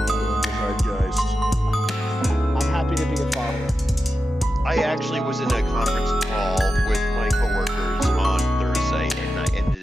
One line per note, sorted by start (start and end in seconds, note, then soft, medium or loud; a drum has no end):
0.00 0.29 G#1 loud
0.00 2.32 G#2 medium
0.00 0.11 D#3 medium
0.00 2.19 C4 medium
0.00 2.20 D#4 medium
0.00 2.22 F#4 medium
0.00 2.21 A4 medium
0.00 2.23 A4 medium
0.00 2.22 F#5 medium
0.00 2.22 C6 medium
0.07 1.88 A3 medium
0.07 1.20 D#6 loud
0.07 closed hi-hat medium
0.27 0.55 C2 loud
0.43 finger snap loud
0.43 closed hi-hat medium
0.54 0.79 G#1 loud
0.79 0.99 G#1 loud
0.79 kick medium
0.79 closed hi-hat medium
1.00 1.50 G#1 loud
1.00 kick medium
1.17 1.40 C6 medium
1.17 closed hi-hat medium
1.42 1.74 C6 medium
1.52 2.22 G#2 loud
1.52 kick loud
1.52 closed hi-hat medium
1.73 1.78 D#6 medium
1.84 1.89 D#6 medium
1.89 2.32 F#3 medium
1.89 2.33 A3 medium
1.89 2.33 C4 medium
1.89 4.75 E6 medium
1.89 finger snap loud
1.89 closed hi-hat medium
2.21 3.65 C#2 loud
2.21 2.59 C#3 medium
2.21 4.72 B3 medium
2.21 4.73 D#4 medium
2.21 4.75 B4 medium
2.21 4.75 C#5 medium
2.21 closed hi-hat medium
2.27 4.75 E4 medium
2.27 4.76 G#4 medium
2.60 4.77 C#3 medium
2.60 closed hi-hat medium
2.97 5.86 B3 medium
2.97 closed hi-hat medium
3.16 closed hi-hat soft
3.32 finger snap loud
3.32 closed hi-hat medium
3.69 3.88 C#2 loud
3.69 kick medium
3.69 closed hi-hat soft
3.79 closed hi-hat soft
3.89 4.27 C#2 loud
3.89 kick medium
3.89 closed hi-hat soft
3.97 closed hi-hat medium
4.06 closed hi-hat medium
4.25 4.41 E2 medium
4.41 4.76 B1 loud
4.41 4.75 B5 medium
4.41 kick loud
4.41 closed hi-hat medium
4.76 5.58 B2 medium
4.76 5.50 D#3 medium
4.76 5.49 A3 medium
4.76 5.47 C#4 medium
4.76 5.49 G#5 medium
4.76 5.12 G#5 medium
4.76 5.49 C#6 medium
4.76 5.49 D#6 medium
4.80 5.51 G#4 medium
5.14 5.48 E5 medium
5.46 7.97 B3 medium
5.46 7.98 C#4 medium
5.50 6.54 E1 loud
5.50 8.11 E3 medium
5.50 8.00 F#4 medium
5.50 8.01 G#4 medium
5.50 8.01 F#5 medium
5.50 9.75 C#6 medium
5.50 5.79 C#6 loud
5.50 kick loud
5.50 closed hi-hat medium
5.54 8.01 G#4 medium
5.82 5.87 D#6 medium
5.86 6.93 G#3 medium
5.86 8.42 C#4 medium
5.86 9.37 F#4 medium
5.86 7.71 C#5 medium
5.86 6.61 E6 loud
5.86 closed hi-hat medium
6.21 finger snap loud
6.21 closed hi-hat medium
6.57 6.77 D#1 loud
6.57 7.34 G#6 loud
6.57 kick medium
6.57 closed hi-hat medium
6.78 7.29 E1 loud
6.78 kick medium
6.94 8.11 G#3 medium
6.94 closed hi-hat medium
7.30 8.00 E1 loud
7.30 7.65 F#6 medium
7.30 kick loud
7.30 closed hi-hat medium
7.67 7.83 E6 medium
7.67 finger snap loud
7.67 closed hi-hat medium
7.99 9.44 B1 loud
7.99 8.38 B2 medium
7.99 9.75 C#4 medium
7.99 9.75 D#4 medium
7.99 9.75 A4 medium
7.99 9.75 D#5 medium
7.99 closed hi-hat medium
8.05 9.75 F#4 medium
8.05 8.12 G#4 medium
8.05 8.24 D#6 medium
8.14 9.75 A4 medium
8.25 8.92 C#6 medium
8.39 9.75 B2 medium
8.39 closed hi-hat medium
8.75 9.75 D#3 medium
8.75 9.75 A3 medium
8.75 9.75 C#4 medium
8.75 closed hi-hat medium
9.10 finger snap loud
9.10 closed hi-hat medium
9.47 9.66 B1 loud
9.47 kick loud
9.47 closed hi-hat medium
9.67 9.75 B2 loud
9.67 kick medium